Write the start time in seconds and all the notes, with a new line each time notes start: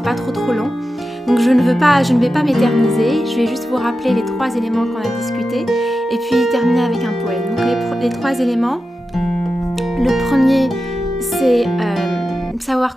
Already playing: F3 A#4
0.04 A#2 D4
0.36 G#4
0.65 muted steel-string acoustic guitar stroke
0.98 F4
1.28 G#4
1.58 F3
1.91 C3
2.21 D3
2.53 D#3 G3 A#3 D#4 G4
2.84 G4
3.14 muted steel-string acoustic guitar stroke
3.46 D#4
3.77 A4
4.08 G3
4.39 muted steel-string acoustic guitar stroke
4.74 A#3
5.04 A#2 C5
5.67 A#4, muted steel-string acoustic guitar stroke
6.32 A#4
6.62 F3
6.94 G4, muted steel-string acoustic guitar stroke
7.26 F4
7.57 A#2 F4
8.20 F4, muted steel-string acoustic guitar stroke
9.14 F3
9.46 muted steel-string acoustic guitar stroke
9.77 A#4
10.07 A#2 A#4
10.70 G4, muted steel-string acoustic guitar stroke
11.32 F4
11.65 F3
11.96 F4, muted steel-string acoustic guitar stroke
12.29 D4